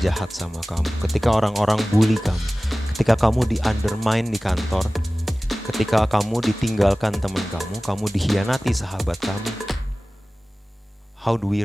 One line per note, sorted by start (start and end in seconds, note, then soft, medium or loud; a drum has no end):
0.00 0.13 C#2 loud
0.07 kick medium
0.07 shaker soft
0.16 cross-stick medium
0.16 open hi-hat loud
0.16 shaker medium
0.30 closed hi-hat soft
0.30 shaker soft
0.40 closed hi-hat medium
0.40 shaker soft
0.54 shaker soft
0.63 open hi-hat loud
0.63 shaker medium
0.77 1.18 D2 medium
0.77 closed hi-hat soft
0.77 shaker soft
0.86 snare loud
0.86 closed hi-hat medium
0.86 shaker soft
1.00 shaker soft
1.09 open hi-hat loud
1.09 shaker medium
1.23 1.32 E2 loud
1.23 kick loud
1.23 cross-stick medium
1.23 closed hi-hat medium
1.23 shaker soft
1.33 closed hi-hat medium
1.33 shaker soft
1.47 shaker soft
1.56 open hi-hat loud
1.56 shaker medium
1.70 closed hi-hat medium
1.70 shaker soft
1.79 snare loud
1.79 closed hi-hat medium
1.79 shaker soft
1.93 cross-stick soft
1.93 shaker soft
2.02 snare medium
2.02 open hi-hat loud
2.02 shaker medium
2.16 cross-stick medium
2.16 closed hi-hat soft
2.16 shaker soft
2.25 2.57 F#1 loud
2.25 kick loud
2.25 closed hi-hat medium
2.25 crash loud
2.25 shaker soft
2.40 shaker soft
2.49 open hi-hat loud
2.49 shaker medium
2.63 2.92 C#2 medium
2.63 closed hi-hat soft
2.63 shaker soft
2.72 snare loud
2.72 closed hi-hat medium
2.72 shaker soft
2.86 shaker soft
2.95 open hi-hat loud
2.95 shaker medium
3.09 3.38 C#2 loud
3.09 kick loud
3.09 cross-stick medium
3.09 closed hi-hat medium
3.09 shaker soft
3.19 closed hi-hat medium
3.19 shaker soft
3.33 shaker soft
3.42 3.85 C#2 medium
3.42 kick loud
3.42 cross-stick medium
3.42 open hi-hat loud
3.42 shaker medium
3.56 closed hi-hat medium
3.56 shaker soft
3.65 snare loud
3.65 closed hi-hat medium
3.65 shaker soft
3.79 shaker soft
3.88 cross-stick medium
3.88 open hi-hat loud
3.88 shaker medium
4.02 closed hi-hat soft
4.02 shaker soft
4.12 closed hi-hat medium
4.12 shaker soft
4.26 shaker soft
4.35 open hi-hat loud
4.35 shaker medium
4.49 4.90 D2 medium
4.49 closed hi-hat soft
4.49 shaker soft
4.58 snare loud
4.58 closed hi-hat medium
4.58 shaker soft
4.72 shaker soft
4.81 open hi-hat loud
4.81 shaker medium
4.95 5.24 E2 loud
4.95 kick loud
4.95 cross-stick medium
4.95 closed hi-hat medium
4.95 shaker soft
5.05 closed hi-hat medium
5.05 shaker soft
5.19 shaker soft
5.28 kick loud
5.28 open hi-hat loud
5.28 shaker medium
5.42 5.49 E1 loud
5.42 closed hi-hat medium
5.42 shaker soft
5.51 snare loud
5.51 closed hi-hat medium
5.51 shaker soft
5.65 cross-stick soft
5.65 shaker soft
5.74 snare medium
5.74 open hi-hat loud
5.74 shaker medium
5.88 cross-stick medium
5.88 closed hi-hat soft
5.88 shaker soft
5.98 kick loud
5.98 closed hi-hat medium
5.98 shaker soft
6.12 shaker soft
6.21 open hi-hat loud
6.21 shaker medium
6.35 closed hi-hat soft
6.35 shaker soft
6.44 snare loud
6.44 closed hi-hat medium
6.44 shaker soft
6.58 shaker soft
6.67 open hi-hat loud
6.67 shaker medium
6.81 kick loud
6.81 cross-stick medium
6.81 closed hi-hat medium
6.81 shaker soft
6.91 closed hi-hat medium
6.91 shaker soft
7.05 shaker soft
7.14 kick loud
7.14 cross-stick medium
7.14 open hi-hat loud
7.14 shaker medium
7.28 closed hi-hat medium
7.28 shaker soft
7.37 snare loud
7.37 closed hi-hat medium
7.37 shaker soft
7.51 shaker soft
7.60 cross-stick medium
7.60 open hi-hat loud
7.60 shaker medium
7.74 closed hi-hat soft
7.74 shaker soft
7.84 closed hi-hat medium
7.84 shaker soft
7.98 shaker soft
8.07 open hi-hat loud
8.07 shaker medium
8.21 closed hi-hat soft
8.21 shaker soft
8.30 snare loud
8.30 closed hi-hat medium
8.30 shaker soft
8.44 shaker soft
8.53 open hi-hat loud
8.53 shaker medium
8.67 kick loud
8.67 cross-stick medium
8.67 closed hi-hat medium
8.67 shaker soft
8.77 closed hi-hat medium
8.77 shaker soft
8.91 shaker soft
9.00 kick loud
9.00 open hi-hat loud
9.00 shaker medium
9.14 closed hi-hat medium
9.14 shaker soft
9.23 snare loud
9.23 closed hi-hat medium
9.23 shaker soft
9.37 cross-stick soft
9.37 shaker soft
9.46 snare medium
9.46 open hi-hat medium
9.46 shaker medium
9.60 cross-stick medium
9.60 closed hi-hat soft
9.60 shaker soft
9.70 9.91 F#1 loud
9.70 kick loud
9.70 clap medium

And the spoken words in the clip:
jahat sama kamu, ketika orang-orang bully kamu, ketika kamu di undermine di kantor, ketika kamu ditinggalkan teman kamu, kamu dihianati sahabat kamu. How do we